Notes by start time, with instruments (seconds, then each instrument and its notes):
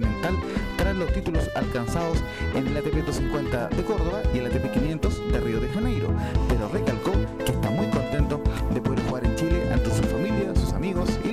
0.03 analog synth bass E1, synth keys G3 C4 E4 G4, lead electric guitar C5, kick, closed hi-hat
0.17 closed hi-hat
0.30 analog synth bass E2, closed hi-hat
0.43 synth keys G3 C4 E4 G4, lead electric guitar A4, closed hi-hat
0.56 analog synth bass E1, lead electric guitar B4, snare
0.69 closed hi-hat
0.83 analog synth bass E2, kick, closed hi-hat
0.96 closed hi-hat
1.09 analog synth bass E1, lead electric guitar C5, kick, closed hi-hat
1.22 closed hi-hat
1.35 analog synth bass E1, lead electric guitar D5, kick, closed hi-hat
1.49 closed hi-hat
1.61 analog synth bass E1, lead electric guitar G4, snare
1.75 closed hi-hat
1.88 analog synth bass E1, synth keys G3 C4 E4 G4, closed hi-hat
2.00 lead electric guitar A4, closed hi-hat
2.14 analog synth bass E1, synth keys G#3 B3 E4 G#4, lead electric guitar B4, kick, closed hi-hat
2.27 closed hi-hat
2.40 analog synth bass E2, closed hi-hat
2.53 lead electric guitar G#4, closed hi-hat
2.67 analog synth bass E1, lead electric guitar G#4, snare
2.80 closed hi-hat
2.93 analog synth bass E2, synth keys G#3 B3 E4 G#4, lead electric guitar F4, kick, closed hi-hat
3.06 closed hi-hat
3.19 analog synth bass E1, lead electric guitar E4, closed hi-hat
3.33 closed hi-hat
3.45 analog synth bass E1, lead electric guitar G#4, closed hi-hat
3.59 synth keys E3 B3 E4 G#5, closed hi-hat
3.72 analog synth bass E1, lead electric guitar A4, snare
3.85 closed hi-hat
3.98 analog synth bass E1, kick, closed hi-hat
4.11 lead electric guitar B4, closed hi-hat
4.24 analog synth bass E1, synth keys G#3 B3 E4 G#4, kick, closed hi-hat
4.38 closed hi-hat
4.51 analog synth bass E2, lead electric guitar C5, closed hi-hat
4.64 synth keys G#3 B3 E4 G#4, closed hi-hat
4.77 analog synth bass E1, lead electric guitar B4, snare
4.90 closed hi-hat
5.03 analog synth bass E2, lead electric guitar G#4, kick, closed hi-hat
5.17 closed hi-hat
5.30 analog synth bass E1, kick, high tom
5.43 high tom
5.56 analog synth bass E1, mid tom
5.69 mid tom
5.82 analog synth bass E1, mid tom
5.96 mid tom
6.08 analog synth bass E1, synth keys G#3 B3 E4 G#4, floor tom
6.22 floor tom
6.35 analog synth bass A1, analog synth pad C3 A3 E4 B4, synth keys A3 C4 E4 A4, kick, crash
6.48 analog synth bass A1, closed hi-hat
6.61 closed hi-hat
6.74 analog synth bass A1, synth keys A3 C4 E4 A4, closed hi-hat
6.88 analog synth bass A1, lead electric guitar A4, snare, clap
7.01 closed hi-hat
7.14 analog synth bass A2, synth keys A3 C4 E4 A4, lead electric guitar B4, kick, closed hi-hat
7.27 closed hi-hat
7.40 synth keys A3 C4 E4 A4, lead electric guitar C5, closed hi-hat
7.53 analog synth bass A1, closed hi-hat
7.66 lead electric guitar E5, closed hi-hat
7.80 analog synth bass A2, synth keys A3 C4 E4 B4, closed hi-hat
7.93 analog synth bass A1, snare, clap
8.06 closed hi-hat
8.19 analog synth bass B1, synth keys A3 C4 E4 A4, kick, open hi-hat
8.32 closed hi-hat
8.45 analog synth bass A1, synth keys A3 C4 E4 A4, analog synth pad C4, kick, closed hi-hat
8.59 analog synth bass A1, closed hi-hat
8.72 closed hi-hat
8.85 analog synth bass A1, synth keys A3 C4 E4 A4, closed hi-hat
8.98 analog synth bass A1, lead electric guitar A4, snare, clap
9.11 closed hi-hat
9.24 analog synth bass A2, synth keys A3 C4 E4 A4, lead electric guitar C5, kick, closed hi-hat
9.38 closed hi-hat
9.50 synth keys A3 C4 E4 A4, kick, closed hi-hat
9.64 analog synth bass A1, closed hi-hat
9.77 lead electric guitar B4, kick, closed hi-hat
9.90 analog synth bass A2, synth keys A3 C4 E4 A4, closed hi-hat
10.03 analog synth bass A1, lead electric guitar C5, snare, clap
10.17 closed hi-hat
10.30 analog synth bass B1, synth keys A3 C4 E4 A4, open hi-hat
10.43 closed hi-hat
10.56 analog synth bass F1, analog synth pad F3 F4, synth keys A3 C4 F4 A4, kick, closed hi-hat
10.69 analog synth bass F1, closed hi-hat
10.82 closed hi-hat
10.96 analog synth bass F1, synth keys A3 C4 F4 A4, closed hi-hat
11.09 analog synth bass F1, lead electric guitar A4, snare, clap
11.22 closed hi-hat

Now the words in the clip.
mental tras los títulos alcanzados en el ATP 250 de Córdoba y el ATP 500 de Río de Janeiro, pero recalcó que está muy contento de poder jugar en Chile ante su familia, sus amigos y